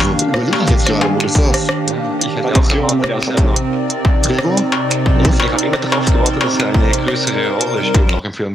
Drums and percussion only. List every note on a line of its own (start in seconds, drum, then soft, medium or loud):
0.00 finger snap soft
0.00 struck metal loud
0.19 closed hi-hat medium
0.34 cross-stick loud
0.53 struck metal medium
0.68 kick loud
0.68 shaker medium
0.86 finger snap soft
0.86 cross-stick medium
0.86 closed hi-hat medium
1.01 struck metal medium
1.20 finger snap medium
1.20 closed hi-hat soft
1.35 kick loud
1.54 cross-stick medium
1.54 closed hi-hat medium
1.69 cross-stick loud
1.88 closed hi-hat medium
2.21 closed hi-hat medium
2.55 kick loud
2.55 closed hi-hat soft
2.70 finger snap soft
2.89 closed hi-hat medium
3.04 cross-stick loud
3.23 finger snap medium
3.37 kick loud
3.37 shaker medium
3.56 closed hi-hat medium
3.90 closed hi-hat soft
4.05 kick loud
4.24 closed hi-hat medium
4.24 shaker medium
4.39 cross-stick loud
4.57 closed hi-hat medium
4.72 struck metal medium
4.91 finger snap soft
4.91 closed hi-hat medium
4.91 shaker medium
5.06 kick medium
5.25 kick loud
5.25 closed hi-hat soft
5.40 struck metal loud
5.59 closed hi-hat medium
5.73 cross-stick loud
5.92 struck metal loud
6.07 kick loud
6.07 shaker medium
6.26 closed hi-hat medium
6.41 struck metal loud
6.60 finger snap medium
6.60 closed hi-hat soft
6.74 kick loud
6.93 closed hi-hat medium
7.08 cross-stick loud
7.27 closed hi-hat soft
7.61 closed hi-hat medium
7.94 kick loud
7.94 closed hi-hat soft
8.09 finger snap soft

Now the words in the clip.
So überlege ich jetzt gerade, wo du sagst. Ja, ich hätte auch erwartet, dass er noch. Gregor? Was? Ich, ich habe immer darauf gewartet, dass er eine größere Rolle spielt noch im Film.